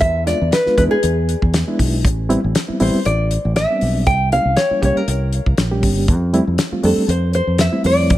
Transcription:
0.00 E2 E5, kick, closed hi-hat
0.26 G#3 B3 D4 F4 D5, snare, closed hi-hat
0.41 E2
0.52 B4, snare, closed hi-hat
0.66 G#3 B3 D4 F4, muted fingered electric bass stroke, snare
0.78 E2 G#3 B3 D4 E4 B4, kick, closed hi-hat
0.91 G#4, muted fingered electric bass stroke
1.03 E2 D4 G#4, closed hi-hat
1.29 closed hi-hat
1.42 E2, kick
1.54 snare, closed hi-hat
1.68 G#3 B3 D4 E4
1.79 B1, kick, open hi-hat
2.05 A1, kick, closed hi-hat
2.29 G3 B3 C4 E4, closed hi-hat
2.44 A1 C4 D4
2.55 snare, closed hi-hat
2.68 G3 B3 C4 E4, muted fingered electric bass stroke
2.80 A1 G3 B3 C4 E4 C5, open hi-hat
3.05 A1 D5, closed hi-hat
3.31 closed hi-hat
3.45 A1
3.56 E5, snare, closed hi-hat
3.70 G3 B3 C4 D4
3.81 B1, open hi-hat
4.07 C2 G5, kick, closed hi-hat
4.32 G3 A#3 C#4 E4 F5, closed hi-hat
4.45 C2 C#4 G4
4.56 C#5, snare, closed hi-hat
4.71 G3 A#3 C#4 E4, muted fingered electric bass stroke
4.82 C2 G3 A#3 C#4 G4 C#5, kick, closed hi-hat
4.97 A#4
5.08 C2, closed hi-hat
5.33 closed hi-hat
5.46 C2, kick
5.58 A#1, snare, closed hi-hat
5.71 G3 A#3 C#4 G4
5.83 G1, kick, open hi-hat
6.08 F2, kick, closed hi-hat
6.33 G3 A3 C4 E4, closed hi-hat
6.47 F2
6.58 snare, closed hi-hat
6.72 G3 A3 C4 F4, muted fingered electric bass stroke
6.83 F2 G3 A3 C4 D4 A4, open hi-hat
6.97 muted fingered electric bass stroke
7.08 F2 C5, closed hi-hat
7.33 C5, closed hi-hat
7.47 F2
7.58 E5, snare, closed hi-hat
7.72 G3 A3 C4 E4
7.84 F2 D5, open hi-hat
8.10 B1, kick, closed hi-hat

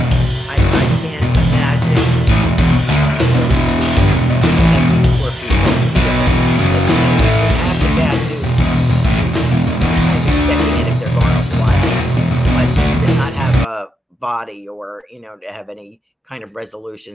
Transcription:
Already playing: E1 E2 B2
0.11 kick, crash
0.58 F#1 F#2 C#3, kick
0.73 E1 E2 B2, snare, clap, crash
0.89 muted picked electric bass stroke, muted distorted electric guitar stroke
1.19 E1 E2 B2
1.35 E1 E2 B2, kick, crash
1.52 E1 E2 B2
1.82 E1 E2 B2
1.96 E1 E2 B2, snare, clap, crash
2.27 A1 A2 E3, kick
2.43 E1 E2 B2
2.58 E1 E2 B2, kick, crash
2.73 muted distorted electric guitar stroke, muted picked electric bass stroke
2.89 D2 D3 A3
3.03 muted distorted electric guitar stroke, muted picked electric bass stroke
3.20 E1 E2 B2, snare, clap, crash
3.35 E1 E2 B2
3.50 E1 E2 B2 E3, kick, clap
3.81 crash
3.96 G1 G2 D3, kick
4.12 E1 E2 B2
4.28 E1 E2 B2
4.42 E1 E2 B2, snare, clap, crash
4.58 A1 A2 E3, kick
4.73 E1 E2 B2
4.89 E1 E2 B2
5.04 kick, crash
5.50 F#1 F#2 C#3, kick
5.66 E1 E2 B2, snare, clap, crash
5.81 muted distorted electric guitar stroke
5.95 B1 B2 F#3 B3, kick
6.26 E1 E2 B2 E3, kick, crash
6.57 F#1 F#2 C#3 F#3
6.88 E1 E2 B2 E3, snare, clap, crash
7.19 A1 A2 E3 A3, kick
7.50 E1 E2 B2, kick, crash
7.66 E1 E2 B2
7.81 D2 D3 A3, kick
7.95 E1 E2 B2
8.11 snare, clap, open hi-hat
8.42 E1 E2 B2
8.58 E1 E2 B2, kick
8.74 E1 E2 B2, open hi-hat
8.90 E1 E2 B2
9.04 A1 A2 E3, kick, clap
9.20 E1 E2 B2
9.34 E1 E2 B2, snare, clap, open hi-hat
9.51 E1 E2 B2
9.67 E1 E2 B2
9.81 E1 E2 B2 E3, kick
9.97 kick, open hi-hat
10.12 E1 E2 B2
10.27 D2 D3 A3 D4, kick
10.59 snare, clap, open hi-hat
10.74 E1 E2 B2
10.91 muted distorted electric guitar stroke
11.06 E1 E2 B2
11.20 E1 E2 B2, kick, open hi-hat
11.36 muted picked electric bass stroke, muted distorted electric guitar stroke
11.51 E1 E2 B2, clap
11.67 F#1 F#2 C#3, kick
11.81 B1 B2, snare, clap, open hi-hat
11.86 F#3
11.97 E1 E2 B2
12.12 E1
12.17 E2 B2
12.28 E1 E2
12.32 B2
12.45 E1 E2 B2, kick, open hi-hat
12.59 E1 E2 B2
12.76 D2 D3 A3, kick
12.90 E1 E2 B2
13.07 snare, clap, open hi-hat
13.36 E1 E2 B2
13.54 E1 E2 B2, kick

